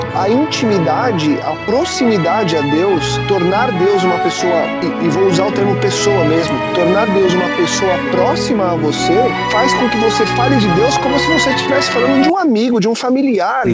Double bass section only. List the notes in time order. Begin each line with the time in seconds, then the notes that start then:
0.05 A1
2.02 A1
2.46 A1
2.89 B1
3.33 B1
3.76 A1
4.19 A1
4.63 A1
5.07 A1
5.50 E1
5.94 E1
6.37 F#1
6.80 F#1
7.23 E1
7.66 E1
8.08 E1
8.51 E1
8.94 B1
9.37 B1
9.79 B1
10.22 B1
10.65 C#2
11.08 C#2
11.50 A1
11.93 A1